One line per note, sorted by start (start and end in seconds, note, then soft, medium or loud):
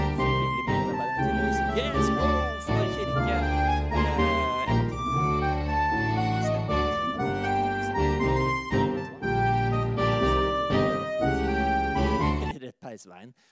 0.00 0.14 D2 medium
0.00 0.14 D3 medium
0.00 0.14 G3 soft
0.00 0.14 A#3 soft
0.00 0.14 A#3 medium
0.00 0.14 D4 medium
0.00 0.14 G4 medium
0.17 0.39 C2 medium
0.17 0.39 C3 medium
0.17 0.39 D#3 medium
0.17 0.39 G3 soft
0.17 0.39 C4 soft
0.17 0.39 D#4 soft
0.17 0.39 G4 medium
0.17 0.65 C6 medium
0.67 0.89 G1 medium
0.67 0.88 G2 medium
0.67 0.88 D#3 medium
0.67 0.89 G3 soft
0.67 0.89 C4 medium
0.67 0.89 C4 soft
0.67 0.89 D#4 soft
0.67 0.89 G4 medium
0.67 0.91 A#5 medium
0.93 1.19 A5 medium
1.16 1.89 C#2 medium
1.16 1.89 C#3 medium
1.16 1.88 E3 medium
1.16 1.88 A3 medium
1.16 1.89 A3 soft
1.16 1.88 C#4 soft
1.16 1.89 C#4 soft
1.16 1.88 G4 medium
1.16 1.69 G5 medium
1.21 1.90 G4 soft
1.68 1.91 E5 medium
1.92 2.14 C#2 medium
1.92 2.14 C#3 medium
1.92 2.14 E3 medium
1.92 2.13 A3 medium
1.92 2.14 A3 soft
1.92 2.13 C#4 medium
1.92 2.14 C#4 soft
1.92 2.13 G4 medium
1.92 2.14 G4 medium
1.92 2.66 D5 medium
2.16 2.38 D2 medium
2.16 2.38 D3 medium
2.16 2.38 F#3 soft
2.16 2.38 A3 soft
2.16 2.38 D4 soft
2.16 2.38 F#4 medium
2.67 2.89 A1 medium
2.67 2.89 A2 medium
2.67 2.89 D3 soft
2.67 2.89 F#3 soft
2.67 2.88 A3 medium
2.67 2.89 A3 soft
2.67 2.88 D4 soft
2.67 2.88 F#4 medium
2.67 2.89 F#4 medium
2.67 2.74 D5 medium
2.75 2.81 D#5 medium
2.81 3.18 D5 medium
2.92 3.17 C2 soft
3.00 3.05 B1 soft
3.05 3.11 C2 soft
3.12 3.18 C#2 medium
3.12 3.17 D3 medium
3.12 3.40 F5 medium
3.16 3.89 D2 medium
3.16 3.88 D3 medium
3.16 3.88 G#3 soft
3.16 3.89 A#3 soft
3.16 3.89 A#3 medium
3.16 3.89 D4 medium
3.16 3.89 F4 medium
3.16 3.89 G#4 medium
3.42 3.68 G5 medium
3.67 3.78 G#5 medium
3.91 4.13 D2 medium
3.91 4.13 D3 medium
3.91 4.13 G#3 soft
3.91 4.13 A#3 medium
3.91 4.13 D4 medium
3.91 4.13 F4 medium
3.91 4.14 G#4 medium
3.91 3.97 A#5 medium
3.97 4.04 C6 medium
4.03 4.16 A#5 medium
4.16 4.37 D#2 medium
4.16 4.38 D#2 medium
4.16 4.37 D#3 medium
4.16 4.37 G3 medium
4.16 4.38 A#3 soft
4.16 4.38 A#3 medium
4.16 4.38 D#4 medium
4.16 4.38 G4 medium
4.16 4.64 C6 medium
4.67 4.88 A#1 medium
4.67 4.88 A#2 medium
4.67 4.88 D#3 medium
4.67 4.88 G3 soft
4.67 4.88 A#3 medium
4.67 4.88 A#3 soft
4.67 4.88 D#4 soft
4.67 4.88 G4 medium
4.67 4.78 A#5 medium
4.92 5.17 C2 soft
4.92 5.39 D6 medium
4.98 5.05 B1 soft
5.05 5.11 C2 soft
5.11 5.17 C#2 medium
5.11 5.88 D3 medium
5.11 5.88 F#3 soft
5.16 5.88 D2 medium
5.16 5.89 D2 medium
5.16 5.88 A3 soft
5.16 5.89 A3 medium
5.16 5.89 D4 soft
5.16 5.89 F#4 medium
5.42 5.53 G5 medium
5.68 6.15 A5 medium
5.90 6.64 A1 medium
5.90 6.66 A1 medium
5.90 6.65 A2 medium
5.90 6.64 D3 medium
5.90 6.64 F#3 soft
5.90 6.65 A3 soft
5.90 6.65 A3 medium
5.90 6.65 D4 medium
5.90 6.65 F#4 medium
6.17 6.41 F#5 medium
6.44 6.55 D#5 medium
6.68 6.90 D2 medium
6.68 6.91 D2 medium
6.68 6.90 D3 medium
6.68 6.90 F#3 soft
6.68 6.90 A3 soft
6.68 6.91 A3 medium
6.68 6.91 D4 soft
6.68 6.90 F#4 medium
6.68 6.91 F#4 medium
6.68 7.16 D5 medium
6.95 7.20 F1 soft
7.01 7.07 E2 soft
7.06 7.13 F2 soft
7.14 7.20 F#2 soft
7.14 7.90 D3 soft
7.18 7.92 G1 medium
7.18 7.93 G1 medium
7.18 7.92 G2 medium
7.18 7.91 G3 soft
7.18 7.92 A#3 soft
7.18 7.92 A#3 medium
7.18 7.92 D4 medium
7.18 7.92 G4 medium
7.18 7.45 F#5 medium
7.43 7.91 G5 medium
7.94 8.17 D2 medium
7.94 8.17 D3 medium
7.94 8.17 G3 soft
7.94 8.17 A#3 soft
7.94 8.18 A#3 medium
7.94 8.18 D4 medium
7.94 8.17 G4 medium
7.94 8.18 G4 medium
7.94 8.18 A#5 medium
8.20 8.42 C2 medium
8.20 8.43 C2 medium
8.20 8.42 C3 medium
8.20 8.42 D#3 medium
8.20 8.42 G3 soft
8.20 8.42 C4 soft
8.20 8.42 C4 medium
8.20 8.42 D#4 soft
8.20 8.42 G4 medium
8.20 8.43 G4 medium
8.20 8.27 C6 medium
8.28 8.35 A#5 medium
8.35 8.69 C6 medium
8.71 8.93 G1 medium
8.71 8.93 G2 medium
8.71 8.92 D#3 medium
8.71 8.92 G3 soft
8.71 8.92 C4 medium
8.71 8.93 C4 soft
8.71 8.92 D#4 medium
8.71 8.93 G4 medium
8.71 8.82 A#5 medium
8.97 9.08 A5 medium
9.20 9.93 A#1 medium
9.20 9.93 A#2 medium
9.20 9.92 D3 medium
9.20 9.93 G3 soft
9.20 9.93 A#3 medium
9.20 9.93 A#3 soft
9.20 9.93 D4 soft
9.20 9.93 G4 medium
9.20 9.68 G5 medium
9.24 9.94 G4 medium
9.72 9.83 D#5 medium
9.97 10.18 A#1 medium
9.97 10.18 A#2 medium
9.97 10.18 D3 medium
9.97 10.18 G3 soft
9.97 10.18 A#3 soft
9.97 10.18 A#3 medium
9.97 10.18 D4 medium
9.97 10.18 G4 medium
9.97 10.74 D5 medium
10.20 10.42 C2 medium
10.20 10.42 C3 medium
10.20 10.42 D#3 soft
10.20 10.42 G3 medium
10.20 10.42 C4 medium
10.20 10.43 C4 medium
10.20 10.43 D#4 soft
10.20 10.42 G4 medium
10.20 10.43 G4 medium
10.69 10.92 G1 medium
10.69 10.92 G2 medium
10.69 10.91 D#3 soft
10.69 10.91 G3 soft
10.69 10.91 C4 soft
10.69 10.92 C4 medium
10.69 10.92 D#4 medium
10.69 10.92 G4 medium
10.74 11.24 D#5 medium
11.20 11.92 C#2 medium
11.20 11.93 C#2 medium
11.20 11.93 C#3 medium
11.20 11.92 E3 medium
11.20 11.92 A3 medium
11.20 11.92 C#4 medium
11.20 11.93 C#4 soft
11.20 11.92 G4 medium
11.20 11.47 F#5 medium
11.24 11.94 G4 medium
11.47 11.98 G5 medium
11.95 12.17 C#2 medium
11.95 12.17 C#3 medium
11.95 12.17 E3 medium
11.95 12.16 A3 medium
11.95 12.17 A3 medium
11.95 12.17 C#4 medium
11.95 12.17 C#4 soft
11.95 12.17 G4 medium
11.95 12.21 B5 medium
12.19 12.41 D2 medium
12.19 12.42 D2 medium
12.19 12.41 D3 medium
12.19 12.41 F#3 soft
12.19 12.41 A3 medium
12.19 12.42 A3 soft
12.19 12.41 D4 medium
12.19 12.41 F#4 medium
12.19 12.42 F#4 medium
12.19 12.32 C6 medium
12.45 12.51 A5 medium